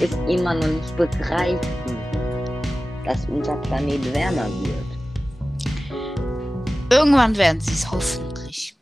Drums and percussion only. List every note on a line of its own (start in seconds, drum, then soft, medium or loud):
0.12 kick loud
0.12 closed hi-hat medium
0.38 closed hi-hat medium
0.62 kick medium
0.62 snare medium
0.62 closed hi-hat medium
0.87 closed hi-hat medium
1.12 kick medium
1.12 closed hi-hat medium
1.38 closed hi-hat medium
1.38 floor tom medium
1.63 kick medium
1.63 snare medium
1.63 closed hi-hat medium
1.88 closed hi-hat medium
1.88 floor tom soft
2.14 kick loud
2.64 kick medium
2.64 snare medium
3.14 kick loud
3.65 kick medium
3.65 snare soft
3.77 snare soft
3.90 snare medium
4.03 snare medium
4.15 kick medium
4.15 crash medium
4.65 kick medium
4.65 snare medium
5.16 kick medium
5.66 kick medium
5.66 snare medium
6.17 kick medium
6.67 kick medium
6.67 snare medium
7.17 kick medium
7.68 kick medium
7.68 snare medium
7.93 kick medium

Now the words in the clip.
es immer noch nicht begreifen, dass unser Planet wärmer wird. Irgendwann werden sie es hoffentlich